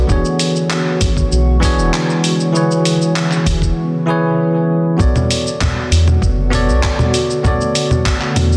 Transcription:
Already playing: ambient pad D3, tine electric piano B3 F#4 A4 C#5 D5
0.07 analog synth bass E1, tine electric piano E3 B3 D4 F#4 G#4, ambient pad G#3 F#4 C#5, kick, cabasa
0.12 tine electric piano C#5
0.25 cabasa
0.39 open hi-hat, cabasa
0.56 cabasa
0.70 clap, cabasa
1.01 analog synth bass G#1, kick, open hi-hat, cabasa
1.17 kick, cabasa
1.32 analog synth bass B1, cabasa
1.60 tine electric piano E3 B3 D4 F#4 G#4, kick, open hi-hat, cabasa
1.65 tine electric piano C#5
1.78 analog synth bass E1, cabasa
1.94 clap, cabasa
2.10 cabasa
2.24 open hi-hat, cabasa
2.40 cabasa
2.52 tine electric piano E3 E4 G#4 B4, cabasa
2.57 tine electric piano C#5
2.71 cabasa
2.85 open hi-hat, cabasa
3.02 cabasa
3.16 clap, cabasa
3.32 clap, cabasa
3.46 analog synth bass E1, kick, open hi-hat, cabasa
3.62 kick, cabasa
4.06 tine electric piano E3 E4 G#4 B4
4.10 tine electric piano C#5
4.97 analog synth bass B1, ambient pad D3 A3 B3 F#4, tine electric piano B3 F#4 A4 C#5, kick, cabasa
5.01 tine electric piano D5
5.16 low conga, cabasa
5.31 open hi-hat, cabasa
5.47 cabasa
5.61 kick, clap, low conga, cabasa
5.92 analog synth bass E2, open hi-hat, cabasa
6.08 low conga, cabasa
6.22 analog synth bass F#1, kick, cabasa
6.50 tine electric piano B3 F#4 A4 C#5, open hi-hat, low conga, cabasa
6.55 tine electric piano D5
6.69 analog synth bass B1, cabasa
6.83 kick, clap, cabasa
6.99 low conga, cabasa
7.14 open hi-hat, cabasa
7.30 cabasa
7.43 tine electric piano B3 F#4 A4 C#5, kick, low conga, cabasa
7.48 tine electric piano D5
7.61 cabasa
7.75 open hi-hat, cabasa
7.91 low conga, cabasa
8.06 kick, clap, cabasa
8.21 clap
8.36 analog synth bass E2, open hi-hat, low conga, cabasa
8.52 cabasa

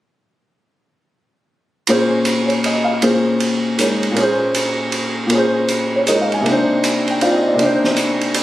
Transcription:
1.87 upright piano A#2 A#3 C#4 G#4 C5, ride
2.25 hi-hat pedal, ride
2.46 upright piano C#5, ride
2.64 upright piano D#5, ride
2.84 upright piano F5
3.02 upright piano A#2 A#3 C#4 G#4 C5, ride
3.40 ride
3.77 upright piano G#3 D#4 A#4 C#5, hi-hat pedal, ride
4.03 ride
4.11 upright piano A#2 A#3
4.16 upright piano C#4 G#4, ride
4.22 upright piano C5
4.55 hi-hat pedal, ride
4.92 ride
5.27 upright piano A#2 A#3, ride
5.32 upright piano C#4 G#4
5.38 upright piano C5
5.68 hi-hat pedal, ride
5.96 upright piano C#5
6.07 upright piano G#3 D#4 A#4 C#5 D#5, hi-hat pedal, ride
6.21 upright piano F5
6.32 upright piano G#5, ride
6.41 upright piano C3 A#3
6.46 upright piano D4 D#4, ride
6.52 upright piano C5
6.84 hi-hat pedal, ride
7.08 upright piano G5, ride
7.21 upright piano C4 D#4 F4 D5 F5, ride
7.36 upright piano D#5
7.47 upright piano D5
7.54 upright piano C3 A#3
7.59 upright piano D4 D#4, ride
7.65 upright piano C5
7.84 snare
7.97 hi-hat pedal, ride
8.21 ride
8.34 hi-hat pedal, ride

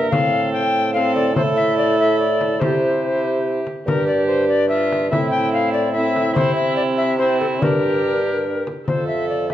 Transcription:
Already playing: viola A#4
0.10 bassoon A2, trombone C4, viola A4, recorder F5, frame drum
0.53 recorder G5
0.94 trombone C4, viola A4, recorder F5
1.15 recorder D5, frame drum
1.35 trombone E4, viola A4, recorder C5, frame drum
1.57 recorder E5
1.78 recorder D5
2.00 recorder E5
2.19 recorder D5
2.41 frame drum
2.60 bassoon C3, trombone E4, viola G4, recorder C5, frame drum
3.67 frame drum
3.86 bassoon G2, trombone D4, viola G4, recorder A#4, frame drum
4.08 recorder D5
4.27 recorder C5
4.48 recorder D5
4.69 viola F4, recorder E5
4.92 frame drum
5.11 bassoon A2, trombone C4, viola E4, recorder E5, frame drum
5.31 recorder G5
5.53 recorder F5
5.72 recorder D5
5.92 trombone C4, viola E4, recorder E5
6.16 frame drum
6.35 bassoon C3, trombone C4, viola E4, recorder C5, frame drum
6.55 recorder E5
6.76 recorder D5
6.98 recorder E5
7.18 trombone C4, viola E4, recorder C5
7.40 recorder A4, frame drum
7.61 bassoon G2, trombone D4, viola G4, recorder A#4, frame drum
8.67 frame drum
8.87 bassoon F2, trombone F4, viola A4, recorder C5, frame drum
9.07 recorder E5
9.29 recorder D5
9.49 recorder E5, frame drum

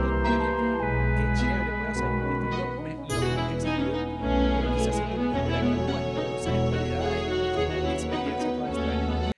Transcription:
Already playing: double bass section C2, bassoon E3, french horn section A#3 E4, clarinet G4, oboe C5, flute section A#5, celesta C6
0.24 cello section A#3, viola section A#3, violin section G4 E5, celesta A#5
0.39 cello section A3, celesta A5
0.53 cello section A#3, celesta A#5
0.74 celesta A5
0.80 double bass section B1, cello section G#3, french horn section G#3, clarinet G#4, oboe B4, celesta G#5, flute section G#5
1.38 french horn section E3, viola section B3, violin section G#4 E5
1.54 french horn section F#3
1.68 french horn section G#3
1.83 french horn section A3
1.95 double bass section B1, bassoon D#3, french horn section B3, clarinet F#4, flute section B5
2.23 french horn section C#4
2.51 french horn section B3, viola section B3, violin section F#4 D#5
2.79 french horn section D#4
2.97 french horn section C#4
3.09 double bass section E1, cello section E2, bassoon E3, french horn section E4, viola section G#4, clarinet B4, flute section G#5, triangle
3.23 french horn section D#4, viola section F#4
3.37 french horn section C#4, viola section E4
3.64 french horn section B3, viola section D#4, violin section G#5
3.79 french horn section A3, viola section C#4
3.93 french horn section B3, viola section D#4
4.19 double bass section B1, cello section B2, french horn section A3, viola section C#4, violin section G#4
4.62 french horn section G#3, viola section B3
4.76 french horn section F#3, viola section A3, violin section G#5
4.91 french horn section E3, viola section G#3
5.05 french horn section F#3, viola section A3
5.19 french horn section G#3, viola section B3
5.32 double bass section E1, cello section E2, bassoon F#3, french horn section A3, viola section C#4, clarinet A4, violin section C#5
5.47 french horn section C#4, viola section E4
5.60 french horn section G#3, viola section B3
5.87 french horn section A3, viola section C#4, violin section F#5
6.16 french horn section B3, viola section D#4
6.44 double bass section E1, cello section E2, french horn section C#4, viola section E4, flute section F#5
6.70 french horn section D#4, viola section F#4
6.98 french horn section E4, viola section G#4, violin section F#5
7.27 french horn section D#4, viola section F#4
7.54 cello section D#2, double bass section D#2, french horn section E4, viola section G#4, clarinet B4
7.68 french horn section D#4, viola section F#4
7.82 french horn section C#4, viola section E4
8.10 french horn section B3, viola section D#4, violin section B4 F#5
8.24 french horn section A3, viola section C#4
8.38 french horn section B3, viola section D#4
8.66 double bass section D#2, cello section D#2, french horn section A3, viola section C#4, violin section A4
9.07 french horn section G#3, viola section B3
9.21 french horn section F#3, viola section A3, violin section F#5

